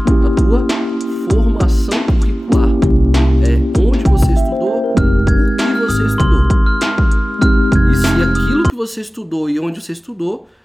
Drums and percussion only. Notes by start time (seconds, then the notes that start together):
0.07 kick, closed hi-hat
0.37 kick, closed hi-hat
0.69 snare, closed hi-hat
1.01 closed hi-hat
1.30 kick, closed hi-hat
1.60 kick, closed hi-hat
1.91 snare, closed hi-hat
2.08 kick
2.22 closed hi-hat
2.52 kick, closed hi-hat
2.82 kick, closed hi-hat
3.14 snare, closed hi-hat
3.45 closed hi-hat
3.75 kick, closed hi-hat
3.94 snare
4.05 kick, closed hi-hat
4.22 kick
4.97 kick, closed hi-hat
5.27 kick, closed hi-hat
5.59 snare, closed hi-hat
5.90 closed hi-hat
6.20 kick, closed hi-hat
6.50 kick, closed hi-hat
6.81 snare, closed hi-hat
6.98 kick
7.11 closed hi-hat
7.42 kick, closed hi-hat
7.72 kick, closed hi-hat
8.04 snare, closed hi-hat
8.35 closed hi-hat
8.65 kick, closed hi-hat